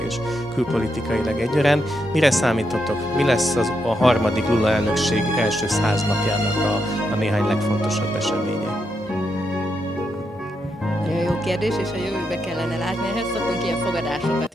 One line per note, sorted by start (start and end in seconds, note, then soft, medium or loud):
0.00 0.67 A#1 medium
0.00 0.68 A#2 medium
0.00 0.70 A#2 soft
0.00 2.29 A#3 soft
0.00 0.64 C#4 soft
0.00 0.64 F4 soft
0.00 0.67 F4 soft
0.00 0.65 A#4 soft
0.00 0.25 C#5 medium
0.00 0.68 C#5 medium
0.00 0.64 C#6 medium
0.24 0.42 F4 soft
0.24 0.67 A#4 medium
0.24 0.41 A#4 soft
0.24 0.34 A#5 soft
0.64 1.50 D#2 medium
0.64 1.48 D#2 medium
0.64 2.29 G4 medium
0.64 0.83 G4 medium
0.64 0.83 A#4 medium
0.64 1.88 C5 medium
0.64 1.48 C5 medium
0.64 0.74 A#5 soft
0.64 1.88 C6 medium
1.07 1.26 G4 medium
1.07 1.25 A#4 soft
1.07 1.16 A#5 soft
1.48 2.31 G1 medium
1.48 2.31 G2 medium
1.48 2.29 D#4 soft
1.48 1.66 G4 medium
1.48 2.29 G4 soft
1.48 1.90 A#4 medium
1.48 1.65 A#4 medium
1.48 2.29 A#4 soft
1.48 1.57 A#5 medium
1.89 2.32 G4 medium
1.89 2.08 G4 medium
1.89 2.32 A#4 medium
1.89 2.06 A#4 soft
1.89 2.00 A#5 medium
1.89 2.33 A#5 medium
2.30 4.01 F1 medium
2.30 3.13 F2 medium
2.30 4.02 F2 medium
2.30 5.68 G#3 medium
2.30 3.84 F4 medium
2.30 2.49 F4 medium
2.30 2.74 G#4 medium
2.30 4.02 G#4 medium
2.30 2.49 C5 medium
2.30 2.40 G#5 medium
2.30 4.02 G#5 loud
2.70 2.89 F4 medium
2.70 4.02 C5 medium
2.70 2.90 C5 medium
2.70 2.80 G#5 medium
3.14 3.98 C4 medium
3.14 3.30 F4 medium
3.14 3.98 F4 soft
3.14 3.98 G#4 medium
3.14 3.32 C5 medium
3.14 3.25 G#5 medium
3.57 3.74 F4 medium
3.57 3.74 C5 medium
3.57 3.67 G#5 medium
4.00 5.68 F1 medium
4.00 4.85 F2 medium
4.00 5.68 F2 medium
4.00 9.05 D#4 medium
4.00 4.17 D#4 medium
4.00 4.87 A#4 medium
4.00 4.18 C#5 medium
4.00 4.87 C#5 medium
4.00 4.12 G#5 medium
4.00 4.86 C#6 loud
4.44 4.60 D#4 medium
4.44 4.61 C#5 medium
4.44 4.54 G#5 medium
4.87 5.68 C#4 medium
4.87 5.03 D#4 medium
4.87 5.68 D#4 medium
4.87 5.72 G#4 medium
4.87 5.68 G#4 medium
4.87 5.03 C#5 medium
4.87 4.97 G#5 medium
4.87 5.73 G#5 medium
4.87 5.72 G#6 loud
5.29 5.46 D#4 medium
5.29 5.45 C#5 medium
5.29 5.39 G#5 medium
5.70 9.10 G#1 medium
5.70 6.52 G#2 medium
5.70 6.93 G#2 medium
5.70 9.10 G#2 medium
5.70 7.38 A#3 medium
5.70 5.86 D#4 medium
5.70 6.55 A#4 medium
5.70 5.87 C5 medium
5.70 6.97 F5 loud
5.70 5.81 A#5 medium
5.70 6.96 F6 loud
6.12 6.28 D#4 medium
6.12 6.29 C5 medium
6.12 6.23 A#5 medium
6.54 7.35 C4 soft
6.54 6.71 D#4 medium
6.54 7.35 D#4 soft
6.54 7.36 A#4 soft
6.54 6.70 C5 medium
6.54 7.39 C5 medium
6.54 6.66 A#5 medium
6.95 7.13 D#4 medium
6.95 7.13 C5 medium
6.95 7.19 D#5 medium
6.95 7.07 A#5 medium
6.95 7.17 D#6 medium
7.17 7.40 C5 medium
7.17 7.39 C6 medium
7.38 8.22 G#2 medium
7.38 9.06 F3 medium
7.38 7.54 F4 medium
7.38 7.80 C#5 medium
7.38 8.64 C#5 medium
7.38 7.54 D#5 medium
7.38 7.50 G#5 medium
7.38 8.64 C#6 loud
7.80 7.96 F4 medium
7.80 8.24 D#5 medium
7.80 7.97 D#5 medium
7.80 7.92 G#5 soft
8.23 9.07 C#4 soft
8.23 9.07 D#4 soft
8.23 8.39 F4 medium
8.23 9.07 F4 soft
8.23 8.67 A#4 medium
8.23 8.40 D#5 medium
8.23 8.34 G#5 medium
8.65 8.83 F4 soft
8.65 9.09 C5 medium
8.65 8.82 D#5 soft
8.65 8.78 G#5 soft
8.65 9.09 C6 medium
9.09 10.62 F#1 medium
9.09 9.93 F#2 medium
9.09 9.88 F#2 medium
9.09 10.50 G#3 medium
9.09 11.71 C#4 medium
9.09 9.26 F#4 soft
9.09 9.96 A#4 medium
9.09 9.25 C#5 medium
9.09 10.40 C#5 medium
9.09 9.19 G#5 soft
9.09 9.96 A#5 medium
9.52 9.69 F#4 soft
9.52 9.68 C#5 medium
9.52 9.64 G#5 soft
9.95 10.37 G#2 medium
9.95 10.79 C#4 soft
9.95 10.11 F#4 soft
9.95 10.79 G#4 soft
9.95 10.79 A#4 soft
9.95 10.11 C#5 soft
9.95 10.06 G#5 soft
10.39 10.82 C#3 medium
10.39 10.55 F#4 soft
10.39 10.55 C#5 soft
10.39 10.50 G#5 soft
10.81 12.52 G#1 medium
10.81 11.67 G#2 medium
10.81 12.09 G#2 medium
10.81 12.52 G#2 medium
10.81 14.47 A#3 medium
10.81 10.97 D#4 medium
10.81 11.66 G#4 medium
10.81 10.97 C5 medium
10.81 11.66 C5 medium
10.81 11.66 G#5 medium
10.81 10.93 A#5 medium
11.25 11.41 D#4 soft
11.25 11.42 C5 soft
11.25 11.36 A#5 medium
11.68 12.55 C4 medium
11.68 12.51 C4 soft
11.68 11.85 D#4 medium
11.68 12.51 G#4 soft
11.68 12.13 A#4 medium
11.68 12.52 A#4 soft
11.68 11.86 C5 medium
11.68 12.56 D#5 medium
11.68 11.81 A#5 medium
11.68 12.55 D#6 medium
12.12 12.28 D#4 medium
12.12 12.29 C5 soft
12.12 12.56 C5 medium
12.12 12.24 A#5 medium
12.53 14.21 A#1 medium
12.53 13.37 A#2 medium
12.53 14.21 A#2 medium
12.53 14.20 F4 medium
12.53 12.70 F4 medium
12.53 12.71 A#4 medium
12.53 14.23 C#5 medium
12.53 14.24 C#5 medium
12.53 12.65 A#5 medium
12.53 14.24 C#6 loud
12.96 13.12 F4 medium
12.96 13.13 A#4 medium
12.96 13.08 A#5 medium
13.37 14.20 C#4 soft
13.37 13.54 F4 medium
13.37 14.20 F4 soft
13.37 13.53 A#4 medium
13.37 14.21 A#4 soft
13.37 13.50 A#5 medium
13.80 13.96 F4 medium
13.80 13.97 A#4 medium
13.80 13.91 A#5 medium
14.21 14.47 D#2 medium
14.21 14.47 G4 medium
14.21 14.39 G4 medium
14.21 14.39 A#4 medium
14.21 14.47 C5 medium
14.21 14.47 D#5 medium
14.21 14.35 A#5 medium
14.21 14.47 C6 loud